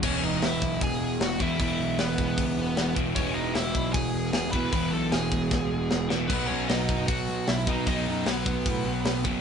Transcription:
<<
  \new Staff \with { instrumentName = "Lead electric guitar" } { \time 4/4 \key e \major \tempo 4 = 153 <cis' cis''>8 <dis' dis''>8 <e' e''>4 <gis' gis''>4 <fis' fis''>8 <e' e''>8 | <e' e''>4 <b b'>2~ <b b'>8 r8 | <cis' cis''>8 <dis' dis''>8 <e' e''>4 <gis' gis''>4 <gis' gis''>8 <b' b''>8 | <b' b''>8 <a' a''>8 <gis' gis''>2~ <gis' gis''>8 r8 |
<b b'>8 <cis' cis''>8 <dis' dis''>4 <fis' fis''>4 <e' e''>8 <dis' dis''>8 | <dis' dis''>4 <b b'>2~ <b b'>8 r8 | }
  \new Staff \with { instrumentName = "Overdriven electric guitar" } { \clef bass \time 4/4 \key e \major <e, b, e>2.~ <e, b, e>8 <e, b, e>8 | <e, b, e>2.~ <e, b, e>8 <e, b, e>8 | <e, b, e>2.~ <e, b, e>8 <e, b, e>8 | <e, b, e>2.~ <e, b, e>8 <e, b, e>8 |
<b, fis b>2.~ <b, fis b>8 <b, fis b>8 | <b, fis b>2.~ <b, fis b>8 <b, fis b>8 | }
  \new Staff \with { instrumentName = "Picked electric bass" } { \clef bass \time 4/4 \key e \major e,,8 e,,8 e,,8 b,,8 e,,8 e,,8 e,,8 e,8 | e,,8 b,,8 e,,8 e,,8 cis,8 e,,8 e,,8 e,,8 | e,,8 e,,8 e,,8 b,,8 e,,8 e,,8 e,,8 e,8 | e,,8 b,,8 e,,8 e,,8 cis,8 e,,8 e,,8 e,,8 |
b,,8 b,,8 b,,8 fis,,8 b,,8 b,,8 b,,8 b,8 | b,,8 fis,8 b,,8 b,,8 a,8 b,,8 b,,8 fis,,8 | }
  \new DrumStaff \with { instrumentName = "Drums" } \drummode { \time 4/4 <cymc bd>4 <hho sn>8 bd8 <hho bd>4 <hho sn>8 bd8 | <hho bd>4 <hho sn>8 bd8 <hho bd>4 <hho sn>8 bd8 | <hho bd>4 <hho sn>8 bd8 <hho bd>4 <hho sn>8 bd8 | <hho bd>4 <hho sn>8 bd8 <bd sn>4 sn8 sn8 |
<cymc bd>4 <hho sn>8 bd8 <hho bd>4 <hho sn>8 bd8 | <hho bd>4 <hho sn>8 bd8 <hho bd>4 <hho sn>8 bd8 | }
>>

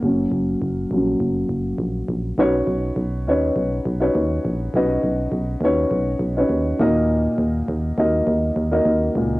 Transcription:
<<
  \new Staff \with { instrumentName = "Upright piano" } { \time 4/4 \key b \major \tempo 4 = 102 r1 | <cis' dis' fis' b' cis''>4~ <cis' dis' fis' b' cis''>16 r16 <cis' dis' fis' b' cis''>4 r16 <cis' dis' fis' b' cis''>4 r16 | <cis' dis' fis' b' dis''>4~ <cis' dis' fis' b' dis''>16 r16 <cis' dis' fis' b' cis''>4 r16 <cis' dis' fis' b' cis''>8. <ais dis' fis' ais' dis''>8~ | <ais dis' fis' ais' dis''>4 r8 <ais dis' fis' ais' dis''>4 r16 <ais dis' fis' ais' dis''>4 r16 | }
  \new Staff \with { instrumentName = "Upright piano" } { \clef bass \time 4/4 \key b \major <fis ais cis'>8 r4 <fis ais cis'>8 r2 | r1 | r2. r8 ais,8~ | ais,4 r2 r8 ais,8 | }
  \new Staff \with { instrumentName = "FM bass" } { \clef bass \time 4/4 \key b \major fis,,8 fis,,8 fis,,8 ais,,8 fis,,8 fis,,8 ais,,8 ais,,8 | b,,8 b,,8 b,,8 dis,8 b,,8 b,,8 dis,8 ais,,8 | b,,8 b,,8 b,,8 dis,8 b,,8 b,,8 dis,8 dis,8~ | dis,8 dis,8 dis,8 dis,8 dis,8 dis,8 dis,8 cis,8 | }
>>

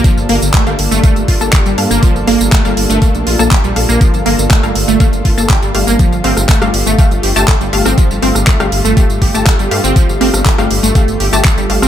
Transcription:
<<
  \new Staff \with { instrumentName = "Synth pluck" } { \time 4/4 \key g \minor \tempo 4 = 121 <bes a' f''>8 <bes a' f''>8. <bes a' f''>8. <bes a' f''>16 r8 <bes a' a''>16 r8 <bes a' f''>8~ | <bes a' f''>8 <bes a' f''>8. <bes a' f''>8. <bes a' f''>16 r8 <bes a' a''>16 r8 <bes a' f''>8~ | <bes a' f''>8 <bes a' f''>8. <bes a' f''>8. <bes a' f''>16 r8 <bes a' a''>16 r8 <a g' f''>8~ | <a g' f''>8 <a g' f''>8. <a g' f''>8. <a g' f''>16 r8 <a g' a''>16 r8 <a g' f''>8~ |
<a g' f''>8 <a g' f''>8. <a g' f''>8. <a g' f''>16 r8 <a g' a''>16 r8 <a g' f''>8~ | <a g' f''>8 <a g' f''>8. <a g' f''>8. <a g' f''>16 r8 <a g' a''>16 r8 <a g' f''>8 | }
  \new Staff \with { instrumentName = "Analog synth pad" } { \time 4/4 \key g \minor <g bes d' f' a'>1~ | <g bes d' f' a'>1~ | <g bes d' f' a'>1 | <g a>1~ |
<g a>1~ | <g a>1 | }
  \new Staff \with { instrumentName = "Synth pluck" } { \time 4/4 \key g \minor f16 r16 bes16 r16 a16 g16 r16 a16 a16 r16 f'16 r16 g'16 g16 r16 bes16 | f16 r16 bes16 r16 a16 g16 r16 a16 a16 r16 f'16 r16 g'16 g16 r16 bes16 | f16 r16 bes16 r16 a16 g16 r16 a16 a16 r16 f'16 r16 g'16 g16 r16 bes16 | f16 r16 c'16 r16 a16 g16 r16 a16 a16 r16 g'16 r16 a'16 g16 r16 c'16 |
f16 r16 c'16 r16 a16 g16 r16 a16 a16 r16 g'16 r16 a'16 g16 r16 c'16 | f16 r16 c'16 r16 a16 g16 r16 a16 a16 r16 g'16 r16 a'16 g16 r16 c'16 | }
  \new Staff \with { instrumentName = "Detuned saw bass" } { \clef bass \time 4/4 \key g \minor r16 g,,16 g,,16 g,,16 r16 g,,16 g,,16 g,,16 r16 g,,16 g,,16 g,,16 r16 g,,16 g,16 g,,16 | r16 g,,16 g,,16 g,,16 r16 g,,16 g,,16 g,,16 r16 bes,,16 bes,,16 bes,,16 r16 bes,,16 bes,,16 bes,,16 | r16 g,,16 g,,16 g,,16 r16 g,,16 g,,16 g,,16 r16 g,,16 g,,16 g,,16 r16 g,,16 g,,16 g,,16 | r16 g,,16 g,,16 g,,16 r16 g,,16 g,,16 g,,16 r16 g,,16 g,,16 g,,16 r16 g,,16 g,,16 g,,16 |
r16 g,,16 g,,16 g,,16 r16 g,,16 g,,16 g,,16 r16 g,,16 g,,16 g,,16 r16 g,,16 g,16 g,,16 | r16 g,,16 g,,16 g,,16 r16 g,,16 g,,16 g,,16 r16 g,,16 g,,16 g,,16 r16 g,,16 g,,16 g,,16 | }
  \new DrumStaff \with { instrumentName = "Drums" } \drummode { \time 4/4 <hh bd tamb>16 tamb16 hho16 <hh tamb>16 <hc hh bd tamb>16 <hh tamb>16 hho16 <hh tamb>16 <hh bd tamb>16 <hh tamb>16 <hho bd>16 <hh tamb>16 <hc hh bd tamb>16 <hh tamb>16 hho16 tamb16 | <hh bd tamb>16 tamb16 hho16 <hh tamb>16 <hc hh bd tamb>16 <hh tamb>16 hho16 <hh tamb>16 <hh bd tamb>16 <hh tamb>16 hho16 tamb16 <hc hh bd tamb>16 <hh tamb>16 hho16 <hh tamb>16 | <hh bd tamb>16 <hh tamb>16 hho16 <hh tamb>16 <hc hh bd tamb>16 <hh tamb>16 hho16 tamb16 <hh bd tamb>16 <hh tamb>16 <hho bd>16 <hh tamb>16 <hc hh bd tamb>16 <hh tamb>16 hho16 <hh tamb>16 | <hh bd tamb>16 tamb16 hho16 <hh ss tamb>16 <hc hh bd tamb>16 <hh ss tamb>16 hho16 <hh tamb>16 <hh bd tamb>16 <hh tamb>16 hho16 tamb16 <hc hh bd tamb>16 <hh tamb>16 hho16 <hh ss tamb>16 |
<hh bd tamb>16 tamb16 hho16 <hh ss tamb>16 <hc hh bd tamb>16 <hh ss tamb>16 hho16 <hh tamb>16 <hh bd tamb>16 <hh tamb>16 <hho bd>16 <hh tamb>16 <hc hh bd tamb>16 <hh tamb>16 hho16 <hh tamb>16 | <hh bd tamb>16 tamb16 hho16 <hh ss tamb>16 <hc hh bd tamb>16 <hh ss tamb>16 hho16 <hh tamb>16 <hh bd tamb>16 <hh tamb>16 hho16 <hh tamb>16 <hc hh bd tamb>16 <hh tamb>16 hho16 <ss tamb>16 | }
>>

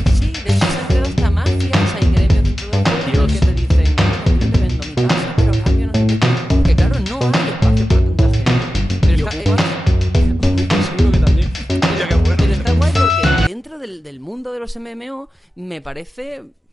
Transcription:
<<
  \new Staff \with { instrumentName = "Analog synth lead" } { \time 4/4 \key b \minor \tempo 4 = 107 r1 | r1 | r1 | r1 |
r1 | r2. e'''8 fis'''8 | }
  \new Staff \with { instrumentName = "Analog synth bass" } { \clef bass \time 4/4 \key b \minor g,,8 r16 g,16 r8 fis,8 e,8 fis,8 g,16 r16 e,16 fis,,16 | g,,8 r16 g,16 r8 d,8 b,,8 d,8 g,16 r16 e,16 a,,16 | b,,8 r16 b,16 r8 a,8 fis,8 a,8 b,16 r16 fis,16 a,,16 | b,,8 r16 b,16 r8 a,8 fis,8 a,8 b,16 r16 g,,16 fis,,16 |
g,,8 r16 g,16 r8 fis,8 e,8 fis,8 g,16 r16 e,16 e,,16 | fis,,8 r16 fis,16 r8 e,8 cis,8 e,8 fis,16 r16 cis,16 a,,16 | }
  \new DrumStaff \with { instrumentName = "Drums" } \drummode { \time 4/4 <hh bd>16 hh16 hh16 hh16 <hc hh sn>8 <hh bd>16 hh16 <hh bd>8 hh16 hh16 <hc hh sn>16 hh16 <hh bd>16 <hh bd>16 | <hh bd>16 hh16 hh16 hh16 <hc hh sn>16 hh16 <hh bd>16 hh16 <hh bd>16 hh16 <hh bd>16 hh16 <hc hh sn>16 hh16 <hh bd>16 hh16 | <hh bd>16 hh16 hh16 hh16 <hc hh sn>8 <hh bd>16 hh16 <hh bd>8 hh16 hh16 <hc hh sn>16 hh16 <hh bd>16 <hh bd>16 | <hh bd>16 hh16 hh16 hh16 <hc hh sn>8 <hh bd>16 hh16 <hh bd>8 <hh bd>16 hh16 <hc hh sn>16 hh16 hh16 hh16 |
<hh bd>16 hh16 hh16 hh16 <hc hh sn>8 <hh bd>16 hh16 <hh bd>8 hh16 hh16 <hc hh sn>16 hh16 <hh bd>16 <hh bd>16 | <hh bd>16 hh16 hh16 hh16 <hc hh sn>16 hh16 <hh bd>16 hh16 <hh bd sn>16 hh16 hh16 hh16 hh16 hh16 <hh sn>16 <hh sn>16 | }
>>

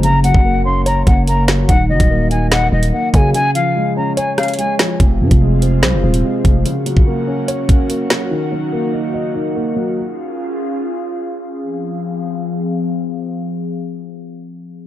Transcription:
<<
  \new Staff \with { instrumentName = "Flute" } { \time 4/4 \key f \phrygian \tempo 4 = 145 bes''8 ges''4 c'''8 bes''8 ges''8 bes''8 r8 | ges''8 ees''4 aes''8 ges''8 ees''8 ges''8 aes''8 | aes''8 f''4 bes''8 aes''8 f''8 aes''8 r8 | r1 |
r1 | r1 | r1 | r1 |
r1 | }
  \new Staff \with { instrumentName = "Analog synth pad" } { \time 4/4 \key f \phrygian << { r1 | r1 | r1 | <f' aes' f''>1 |
<ges' bes' ges''>1~ | <ges' bes' ges''>1 | <f' aes' f''>1 | <f c' aes' f''>1~ |
<f c' aes' f''>1 | } \\ { r1 | r1 | r1 | c'1 |
des'1 | ees'1 | des'1 | r1 |
r1 | } >> }
  \new Staff \with { instrumentName = "Grand piano" } { \time 4/4 \key f \phrygian des8 ges8 bes8 des'8 des''8 des'8 bes8 ges8 | ees8 ges8 bes8 ees'8 ees''8 ees'8 bes8 ges8 | des8 f8 aes8 des'8 des''8 des'8 aes8 f8 | c8 f8 aes8 c'8 c''8 c'8 aes8 f8 |
des8 ges8 bes8 des'8 des''8 des'8 bes8 ges8 | ees8 ges8 bes8 ees'8 ees''8 ees'8 bes8 ges8 | r1 | r1 |
r1 | }
  \new Staff \with { instrumentName = "808-style bass" } { \clef bass \time 4/4 \key f \phrygian ges,,8. ges,,4.~ ges,,16 ges,,4. | ees,,8 ges,,16 ees,,4.~ ees,,16 ees,,8 r8 des8 | r1 | f,,8 aes,16 f,,4~ f,,16 c,16 f,,16 ees,,8 r8 f,,8 |
r1 | r1 | r1 | r1 |
r1 | }
  \new DrumStaff \with { instrumentName = "Drums" } \drummode { \time 4/4 hh8 hh16 bd16 r4 hh8 <hh bd>8 hh8 <hh sn>8 | <hh bd>8. <hh bd>16 r8 hh8 <hh sn>8. hh16 r8 <hh bd>8 | hh8 hh8 r4 hh8 <hh ss>32 hh32 hh32 hh32 hh8 <hh sn>8 | <hh bd>8. <hh bd>16 r8 hh8 <hh sn>8. hh16 r8 <hh bd>8 |
hh8 hh16 bd16 r4 hh8 <hh bd>8 hh8 <hh sn>8 | r4 r4 r4 r4 | r4 r4 r4 r4 | r4 r4 r4 r4 |
r4 r4 r4 r4 | }
>>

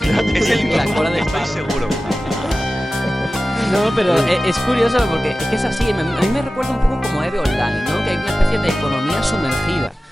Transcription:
<<
  \new Staff \with { instrumentName = "Lead electric guitar" } { \time 6/8 \key c \minor \tempo 4. = 49 c'''2 r4 | g''4 f''8 ees''8 ees''4 | g''4. r4. | aes''8 g''8 f''8 ees''8 f''4 | }
  \new Staff \with { instrumentName = "Ambient pad" } { \time 6/8 \key c \minor <c' ees' aes' ees''>2. | r2. | r2. | <aes aes' c'' ees''>2. | }
  \new Staff \with { instrumentName = "Clean electric guitar" } { \time 6/8 \key c \minor aes,8 ees8 aes8 ees'8 aes8 c'8 | c8 g8 g8 ees'8 c'8 g'8 | c8 g8 g8 ees'8 c'8 g'8 | aes8 c'8 aes8 ees'8 c'8 aes'8 | }
  \new Staff \with { instrumentName = "Fingered electric bass" } { \clef bass \time 6/8 \key c \minor aes,,2. | c,8 c,8 c,4 c,8 c,8 | c,8 c,8 c,4 c,4 | aes,,8 aes,,8 aes,,4 aes,,8 aes,,8 | }
  \new DrumStaff \with { instrumentName = "Drums" } \drummode { \time 6/8 <hh bd>8 hh8 hh8 <bd sn>8 sn16 sn16 sn16 sn16 | <cymc bd>8 hh8 hh8 <hh sn>8 hh8 hh8 | <hh bd>8 hh8 <hh bd>8 <hh sn>8 hh8 hh8 | <hh bd>8 hh8 hh8 <hh sn>8 hh8 hh8 | }
>>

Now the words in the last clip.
Es el digo. La mismo, cola del estoy paro. seguro. No, pero e- es curioso porque es que es así. A mí a mí me recuerda un poco como EVE Online, ¿no? Que hay una especie de economía sumergida.